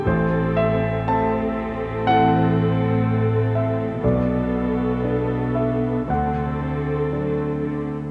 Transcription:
<<
  \new Staff \with { instrumentName = "Grand piano" } { \time 4/4 \key a \dorian \tempo 4 = 59 << { c''8 e''8 a''4 fis''4. e''8 | d''4. e''8 fis''4 r4 | } \\ { a,,4 c'4 <e' a'>2 | b,,4 <d' a'>4 d,4 <d' a'>4 | } >> }
  \new Staff \with { instrumentName = "Viola section" } { \time 4/4 \key a \dorian <c' a'>4 <c' a'>2. | <b a'>2 <c' a'>2 | }
  \new Staff \with { instrumentName = "Harp" } { \time 4/4 \key a \dorian <a, a'>8 c'8 a'8 e'8 e8 c'8 a'8 e'8 | b,8 b8 a'8 d'8 d8 c'8 a'8 d'8 | }
  \new Staff \with { instrumentName = "Cello section" } { \clef bass \time 4/4 \key a \dorian a,1 | b,2 d4 fis8 d8 | }
>>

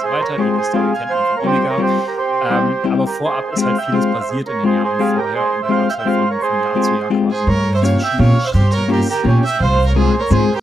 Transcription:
<<
  \new Staff \with { instrumentName = "Accordion" } { \time 3/4 \key f \minor \tempo 4 = 170 << { c''8 des''8 c''8 c''8 aes'8 aes''8 | f''8. des''16 \tuplet 3/2 { c''4 des''8 c''4 bes'8 } | c''2 r8 bes'8 | c''8. e''16 f''8 g''8 f''8. e''16 |
c''8 des''8 c''8 c''8 aes'8 bes'8 | c''8. e''16 f''8 g''32 f''32 g''16 \tuplet 3/2 { f''4 des''8 } | c''2 r8 c''8 | des''8. e''16 f''8 g''8 f''8. e''16 |
c''8 des''8 bes'8 bes'8 g'8 g''8 | f''8. des''16 \tuplet 3/2 { c''4 des''8 c''4 bes'8 } | } \\ { aes'8 bes'8 aes'8 aes'8 f'8 f''8 | c''8. bes'16 \tuplet 3/2 { g'4 bes'8 g'4 g'8 } | g'2 r8 g'8 | aes'8. c''16 c''8 e''8 c''8. c''16 |
aes'8 bes'8 aes'8 aes'8 f'8 g'8 | aes'8. c''16 c''8 e''16 e''16 \tuplet 3/2 { c''4 bes'8 } | aes'2 r8 aes'8 | bes'8. c''16 des''8 e''8 des''8. c''16 |
g'8 bes'8 g'8 g'8 des'8 e''8 | c''8. bes'16 \tuplet 3/2 { aes'4 bes'8 aes'4 g'8 } | } >> }
  \new Staff \with { instrumentName = "Violin" } { \time 3/4 \key f \minor r2. | r2. | r2. | r2. |
r2. | r2. | r2 r8 aes'8 | bes'8. c''16 des''8 e''8 des''8. c''16 |
g'8 bes'8 g'8 g'8 des'8 e''8 | c''8. bes'16 \tuplet 3/2 { aes'4 bes'8 aes'4 g'8 } | }
  \new Staff \with { instrumentName = "Hollow-body jazz guitar" } { \time 3/4 \key f \minor r4 <aes c' f' g'>8 r8 <aes c' f' g'>8 r8 | r4 <g c' f' g'>8 r8 <g c' f' g'>8 r8 | r4 <g c' e' g'>8 r8 <g c' e' g'>8 r8 | r4 <aes c' f' g'>8 r8 <aes c' f' g'>8 r8 |
r4 <aes c' f' g'>8 r8 <aes c' f' g'>8 r8 | r4 <aes c' f' g'>8 r8 <aes c' f' g'>8 r8 | r4 <aes c' f' g'>8 r8 <aes c' f' g'>8 r8 | r4 <bes des' f' g'>8 r8 <bes des' f' g'>8 r8 |
r4 <bes des' f' g'>8 r8 <bes des' f' g'>8 r8 | r4 <aes c' f' aes'>8 r8 <aes c' f' aes'>8 r8 | }
  \new Staff \with { instrumentName = "Upright bass" } { \clef bass \time 3/4 \key f \minor r2. | r2. | r2. | r2. |
r2. | r2. | r2. | g,2 bes,8 r8 |
g,2 bes,8 r8 | c,2 aes,8 r8 | }
>>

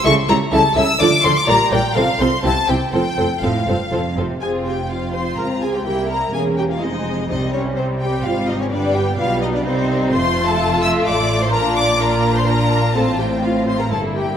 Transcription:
<<
  \new Staff \with { instrumentName = "Violin section" } { \time 3/4 \key f \major \tempo 4 = 126 cis'''8 bes''8 a''8 e'''8 d'''8 c'''16 d'''16 | bes''8 g''8 f''8 c'''8 a''8 g''8 | g''4 f''4. r8 | \key f \minor aes''8 g''8 f''8 c'''8 bes''8 aes''16 g''16 |
g''8 bes''8 aes''8 g''16 f''16 ees''4 | ees''8 des''8 c''8 g''8 f''8 ees''16 des''16 | d''8 g''8 f''8 ees''16 d''16 c''4 | \key f \major c'''8. a''8. e'''8 d'''8. c'''16 |
bes''8 d'''8 bes''8. c'''16 bes''4 | a''8 g''8 f''8 c'''16 bes''16 a''8 g''8 | }
  \new Staff \with { instrumentName = "Violin section" } { \time 3/4 \key f \major << { <a' e''>8 <a' e''>8 <a' e''>8 <a' e''>8 <a' d''>8 <a' d''>8 | <bes' d''>8 <bes' d''>8 <a' c''>8 <a' c''>8 <g' c''>8 <g' c''>8 | <a' c''>8 <a' c''>8 <a' c''>8 <a' c''>8 <a' c''>8 <a' c''>8 | \key f \minor f'4 f'2 |
e'4 des'4 c'4 | c'4 c'2 | b4 b4 ees'4 | \key f \major f'2. |
f'4 f'4 f'4 | f'4 f'4 e'4 | } \\ { r2. | r2. | r2. | c'4 c'2 |
bes2 aes4 | g4 g2 | g4 g4 g4 | a2. |
d'4 d'4 d'4 | c'4 c'4 bes4 | } >> }
  \new Staff \with { instrumentName = "Viola section" } { \time 3/4 \key f \major <g e'>8 <g e'>8 <g e'>8 <g e'>8 <f f'>8 <f f'>8 | <g f'>8 <g f'>8 <c' f'>8 <c' f'>8 <c' e'>8 <c' e'>8 | <c' f'>8 <c' f'>8 <c' f'>8 <c' f'>8 <c' f'>8 <c' f'>8 | \key f \minor aes'8 g'8 f'8 c''8 bes'8 aes'16 g'16 |
g'8 bes'8 aes'8 g'16 f'16 ees'4 | ees'8 des'8 c'8 g'8 f'8 ees'16 des'16 | d'8 g'8 f'8 ees'16 d'16 c'4 | \key f \major c''8. a'8. e''8 d''8. c''16 |
bes'8 d''8 bes'8. c''16 bes'4 | a'8 g'8 f'8 c''16 bes'16 a'8 g'8 | }
  \new Staff \with { instrumentName = "Cello section" } { \clef bass \time 3/4 \key f \major cis8 cis8 cis8 cis8 d8 d8 | bes,8 bes,8 c8 c8 c8 c8 | f,8 f,8 a,8 g,8 f,8 c8 | \key f \minor f,2 des,4 |
c,4 e,4 f,4 | c2 aes,4 | g,4 b,4 c4 | \key f \major f,2 a,4 |
bes,2. | a,2 g,4 | }
  \new Staff \with { instrumentName = "Double bass section" } { \clef bass \time 3/4 \key f \major cis,8 cis,8 cis,8 cis,8 d,8 d,8 | bes,,8 bes,,8 c,8 c,8 c,8 c,8 | f,,8 f,,8 f,,8 f,,8 f,,8 f,,8 | \key f \minor f,,2 des,4 |
c,4 e,,4 f,,4 | c,2 aes,,4 | g,,4 b,,4 c,4 | \key f \major f,,2 a,,4 |
bes,,2. | a,,2 g,,4 | }
>>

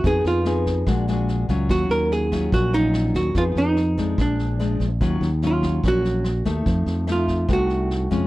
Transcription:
<<
  \new Staff \with { instrumentName = "Hollow-body jazz guitar" } { \time 4/4 \key ees \minor \tempo 4 = 145 aes'8 f'4 r2 r8 | ges'8 bes'8 aes'4 ges'8 ees'4 ges'8 | f'8 ees'4. d'4. r8 | r4 f'4 ges'4. r8 |
r4 f'4 ges'4. r8 | }
  \new Staff \with { instrumentName = "Nylon-string guitar" } { \time 4/4 \key ees \minor << { <ces' ees' aes'>4 <ces' ees' aes'>4 <aes d' fis'>8 <aes d' fis'>4 <fis cis' f'>8~ | <fis cis' f'>4. <ges des' f'>4 <ges des' f'>4. | <ces' ees' aes'>4 r8 <f aes d'>4. <f aes d'>8 r8 | <ges des' f'>8 r8 <ges des' f'>4 <ges des'>4 r8 <a ees'>8~ |
<a ees'>4 <a ees'>4 <a ees' ges'>4. <aes des' f'>8 | } \\ { f2 bes,2 | ees2 bes,2 | f2 bes,2 | ees2 bes,2 |
f2 c2 | } >> }
  \new Staff \with { instrumentName = "Fingered electric bass" } { \clef bass \time 4/4 \key ees \minor f,8 f,4. bes,,4. cis,8 | ees,8 ees,4. bes,,4. ees,8 | f,8 f,4. bes,,4. bes,,8 | ees,8 ees,4. bes,,4. ees,8 |
f,8 f,4. c,4. f,8 | }
  \new DrumStaff \with { instrumentName = "Drums" } \drummode { \time 4/4 <bd sn>8 sn8 <ss sn>8 <bd sn>8 <bd ss sn>8 sn8 sn8 <bd sn>8 | <bd ss sn>8 sn8 sn8 <bd ss sn>8 <bd sn>8 sn8 <ss sn>8 <bd sn>8 | <bd sn>8 sn8 <ss sn>8 <bd sn>8 <bd ss sn>8 sn8 sn8 <bd sn>8 | <bd ss sn>8 sn8 sn8 <bd ss sn>8 <bd sn>8 sn8 <ss sn>8 <bd sn>8 |
<bd sn>8 sn8 <ss sn>8 <bd sn>8 <bd ss sn>8 sn8 sn8 <bd sn>8 | }
>>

